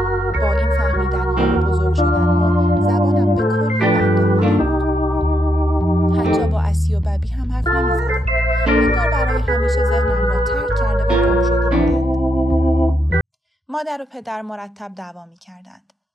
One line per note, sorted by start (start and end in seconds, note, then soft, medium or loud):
0.00 0.32 F#1 medium
0.00 0.30 F#4 medium
0.00 0.33 A#4 medium
0.34 0.93 C#2 loud
0.34 0.91 A#4 medium
0.34 0.97 C#5 medium
0.93 1.54 C2 medium
0.93 1.93 F#4 medium
0.93 1.93 A#4 medium
1.37 1.54 E3 medium
1.37 1.54 A#3 medium
1.37 1.54 C4 medium
1.56 2.15 D#2 medium
1.98 3.34 D4 medium
1.98 3.43 F4 loud
2.16 2.75 F2 medium
2.77 3.36 G2 medium
3.39 3.97 A2 medium
3.39 3.69 A4 medium
3.39 3.69 C5 loud
3.70 3.80 C5 medium
3.81 4.37 F3 medium
3.81 4.37 A3 medium
3.81 4.37 D4 medium
3.81 4.38 G4 medium
3.81 3.98 B4 medium
3.81 4.00 D5 loud
3.99 4.58 G2 medium
3.99 4.38 G4 medium
3.99 4.42 B4 medium
4.38 4.58 D#3 medium
4.38 4.59 A#3 medium
4.38 4.58 F4 medium
4.38 4.59 A4 medium
4.43 4.59 D4 medium
4.59 5.19 C2 medium
4.59 6.38 D#4 medium
4.59 6.38 G4 medium
5.21 5.80 D2 medium
5.81 6.20 F2 medium
6.23 6.33 F2 soft
6.23 6.41 D#3 medium
6.23 6.41 A3 medium
6.23 6.42 C4 medium
6.42 7.01 D#2 medium
7.03 7.23 D2 medium
7.23 7.43 A#1 medium
7.45 7.63 A1 medium
7.64 8.23 C2 medium
7.64 7.95 F4 medium
7.64 7.99 A4 medium
7.99 8.07 A#4 medium
8.09 8.17 A4 medium
8.09 8.17 C5 medium
8.24 8.84 A#1 medium
8.24 8.65 C5 medium
8.24 8.65 E5 loud
8.66 8.84 A#3 medium
8.66 8.84 D4 medium
8.66 8.84 A4 medium
8.66 9.25 A#4 medium
8.66 8.84 C5 medium
8.66 9.30 D5 loud
8.86 9.45 A1 medium
9.28 9.37 A4 medium
9.28 9.37 C5 loud
9.47 10.06 C#2 medium
9.47 10.65 G#4 medium
9.47 10.73 B4 loud
10.08 10.47 A#1 medium
10.50 10.60 A#1 soft
10.69 11.28 G#1 medium
10.69 11.68 A#4 medium
10.69 11.75 C#5 medium
11.10 11.67 B3 medium
11.10 11.67 F4 medium
11.10 11.67 A#4 medium
11.29 11.88 A#1 medium
11.71 11.88 E3 medium
11.71 11.89 B3 medium
11.71 12.89 C4 medium
11.71 11.89 D4 medium
11.71 12.89 E4 medium
11.90 12.49 C2 medium
12.50 13.10 D2 loud
13.11 13.21 E2 medium
13.11 13.21 G4 medium
13.11 13.21 B4 medium